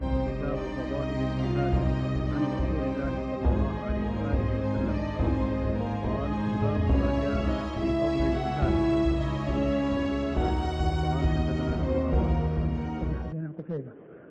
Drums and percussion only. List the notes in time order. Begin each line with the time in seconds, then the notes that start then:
1.72 taiko
2.15 taiko
2.59 taiko
3.03 taiko
3.46 taiko
3.89 taiko
4.33 taiko
4.75 taiko
5.19 taiko
5.62 taiko
6.04 taiko
6.47 taiko low-mid
6.61 taiko low-mid
6.75 taiko low
6.90 taiko
7.33 taiko
7.76 taiko
8.20 taiko
8.62 taiko
9.05 taiko
9.48 taiko
9.92 taiko
10.36 taiko
10.79 taiko
11.24 taiko
11.68 taiko
12.13 taiko
12.57 taiko
13.02 taiko